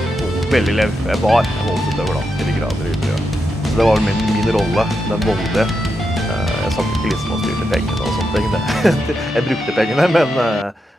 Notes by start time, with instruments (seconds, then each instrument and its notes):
Already playing: picked electric bass F1
0.03 distorted electric guitar F2 C3, lead electric guitar A4
0.18 picked electric bass F1, distorted electric guitar F2 C3, kick, open hi-hat
0.35 picked electric bass F1, distorted electric guitar F2 C3
0.43 kick
0.51 picked electric bass F1, distorted electric guitar F2 C3, snare, open hi-hat
0.66 picked electric bass F1, distorted electric guitar F2 C3, kick
0.82 picked electric bass D2, distorted electric guitar F2 C3, kick, open hi-hat
0.97 picked electric bass C2, distorted electric guitar F2 C3
1.13 picked electric bass F1, distorted electric guitar F2 C3, snare, open hi-hat
1.28 picked electric bass F1, distorted electric guitar F2 C3, lead electric guitar A5
1.43 picked electric bass G1, distorted electric guitar G2 D3 G3, kick, open hi-hat
1.58 picked electric bass G1, distorted electric guitar G2 D3
1.68 kick
1.73 picked electric bass G1, distorted electric guitar G2 D3, snare, open hi-hat
1.78 distorted electric guitar G2 D3
1.90 picked electric bass G1, distorted electric guitar G2 D3, lead electric guitar A5, kick
2.06 picked electric bass G1, distorted electric guitar G2 D3, lead electric guitar G5, kick, open hi-hat
2.22 picked electric bass G1, distorted electric guitar G2 D3, lead electric guitar G5
2.37 picked electric bass G1, distorted electric guitar G2 D3, snare, open hi-hat
2.53 distorted electric guitar G2 D3
2.69 picked electric bass G1, distorted electric guitar G2 D3, kick, open hi-hat
2.86 picked electric bass G1, distorted electric guitar G2 D3
2.94 kick
3.02 picked electric bass G1, distorted electric guitar G2 D3, snare, open hi-hat
3.17 picked electric bass G1, distorted electric guitar G2 D3, kick
3.33 picked electric bass E2, distorted electric guitar G2 D3, kick, open hi-hat
3.50 picked electric bass D2, distorted electric guitar G2 D3
3.64 picked electric bass G1, distorted electric guitar G2 D3, snare, open hi-hat
3.81 picked electric bass G#1, distorted electric guitar G2 D3, lead electric guitar A5
3.95 picked electric bass A1, distorted electric guitar A2 E3 A3, kick, crash
4.13 picked electric bass A1, distorted electric guitar A2 E3
4.20 kick
4.27 picked electric bass A1, distorted electric guitar A2 E3, snare, open hi-hat
4.42 picked electric bass A1, distorted electric guitar A2 E3, lead electric guitar A5, kick
4.58 picked electric bass A1, distorted electric guitar A2 E3, lead electric guitar G5, kick, open hi-hat
4.74 picked electric bass A1, distorted electric guitar A2 E3, lead electric guitar A5
4.90 picked electric bass A1, distorted electric guitar A2 E3, snare, open hi-hat
5.06 distorted electric guitar A2 E3
5.22 picked electric bass A1, distorted electric guitar A2 E3, lead electric guitar E5 A5, kick, open hi-hat
5.38 picked electric bass A1, distorted electric guitar A2 E3, lead electric guitar E5 G5
5.46 kick
5.53 picked electric bass A1, distorted electric guitar A2 E3, lead electric guitar E5, snare, open hi-hat
5.68 picked electric bass A1, distorted electric guitar A2 E3, kick
5.84 picked electric bass G2, distorted electric guitar A2 E3, kick, open hi-hat
6.00 picked electric bass E2, distorted electric guitar A2 E3, lead electric guitar F5
6.16 picked electric bass A1, distorted electric guitar A2 E3, lead electric guitar G5, snare, open hi-hat
6.33 picked electric bass E1, distorted electric guitar A2 E3
6.47 picked electric bass D1, distorted electric guitar D2 A2 D3, lead electric guitar D5, kick, open hi-hat
6.63 picked electric bass D1, distorted electric guitar D2 A2, lead electric guitar A5
6.72 kick
6.78 distorted electric guitar D2 A2, lead electric guitar C6, snare, open hi-hat
6.82 picked electric bass D1
6.94 picked electric bass D1, distorted electric guitar D2 A2, kick
7.10 picked electric bass D1, distorted electric guitar D2 A2, lead electric guitar D6, kick, open hi-hat
7.26 picked electric bass D1, distorted electric guitar D2 A2, lead electric guitar D6
7.41 picked electric bass D1, distorted electric guitar D2 A2, snare, open hi-hat
7.57 distorted electric guitar D2 A2
7.71 picked electric bass D1, distorted electric guitar D2 A2, kick, open hi-hat
7.88 picked electric bass D1, distorted electric guitar D2 A2, lead electric guitar D6
7.97 kick
8.03 picked electric bass D1, distorted electric guitar D2 A2, lead electric guitar B5, snare, open hi-hat
8.19 picked electric bass D1, distorted electric guitar D2 A2, lead electric guitar A5, kick
8.35 picked electric bass B1, distorted electric guitar D2 A2, lead electric guitar B5, kick, open hi-hat
8.51 picked electric bass A1, distorted electric guitar D2 A2, lead electric guitar A5
8.66 picked electric bass D1, distorted electric guitar D2 A2, lead electric guitar F#5, snare, open hi-hat
8.82 picked electric bass D1, distorted electric guitar D2 A2, lead electric guitar D5, snare
8.97 distorted electric guitar D2 A2 D3
9.13 distorted electric guitar D2 A2 D3, lead electric guitar D5
9.29 distorted electric guitar D2 A2 D3
9.45 distorted electric guitar D2 A2 D3, lead electric guitar G5
9.61 distorted electric guitar D2 A2 D3, lead electric guitar F#5
9.78 distorted electric guitar D2 A2 D3, lead electric guitar F#5
9.92 distorted electric guitar D2 A2 D3
10.07 distorted electric guitar D2 A2 D3, lead electric guitar E5
10.24 distorted electric guitar D2 A2 D3
10.40 distorted electric guitar D2 A2 D3, lead electric guitar D5
10.55 distorted electric guitar D2 A2 D3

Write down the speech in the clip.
veldig, Jeg var en voldsutøver da, til de grader i miljøet. Så det var vel min, min rolle, den voldelige. Uh, jeg satt ikke liksom og styrte pengene og sånne ting. Det, jeg brukte pengene, men uh,